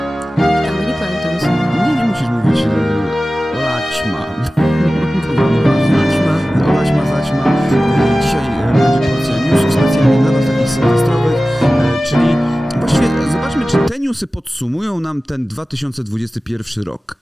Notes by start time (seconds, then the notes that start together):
Already playing: C#2 C#3 F3 G#3 C#4 F4 G#4 C#5
0.37 D#2 D#3 G3 A#3 D#4 G4 F5
0.41 G4
0.65 D#5
1.41 A#1 A#2 D3 F3 A#3 D4 F4 F5
1.70 F5
2.44 D#2 D#3 G3 A#3 D#4 G4
2.49 C5
2.68 C5
2.77 A#4
3.02 A#4
3.53 D#5
4.57 D#2 D#3 G3 A#3 G4 C5
4.87 A#4
5.37 A#1 A#2 D#3 G3 A#3 G4
5.64 C2 C3 D#3 C4 D4 G4 D5
5.89 G1 G2 D#3 C4 D4 D5
5.93 G4
6.48 B1
6.54 C2
6.60 C#2
6.65 D2 D3 F#3 A3 E5
6.70 F#4
6.95 D5
7.45 A1 A2 D3 F#3 A3 F#4
7.71 G1 G2 D3 G3 A#3 G4 G5
7.96 D2 D3 G3 A#3 G4 G5
8.56 A1
8.62 A#1
8.69 B1
8.73 C2 C3 D#3 G3 C4 G4 F5
9.01 D#5
9.51 G1 G2 D#3 G3 C4 G4
9.77 C2 C3 D#3 G#3 C4 G#4 D5
10.02 C2 C3 D#3 G#3 C4 C5
10.06 G#4
10.80 A#1 A#2 D3 F3 A#3 A#4
10.85 F4
11.08 G#4
11.22 A#4
11.36 C5
11.61 F1 F2 D3 F3 A#3 F4 D5
12.12 A#1 A#2 D3 F3 A#3 F4
12.74 C2
12.81 C#2
12.87 D2
12.92 D#2 D#3 G3 A#3 D#4 G4 C5
12.96 G4
13.19 A#4
13.73 A#1 A#2 D#3 G3 A#3 D#4 G4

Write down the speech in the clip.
Witamy, nie powiem tego słowa. Nie, nie musisz mówić y, olaćma. Dobra, nieważne. Zaćma. Olaćma, zaćma. E, Dzisiaj e, będzie porcja newsów specjalnie dla was, takich sylwestrowych, e, czyli właściwie zobaczmy, czy te newsy podsumują nam ten 2021 rok.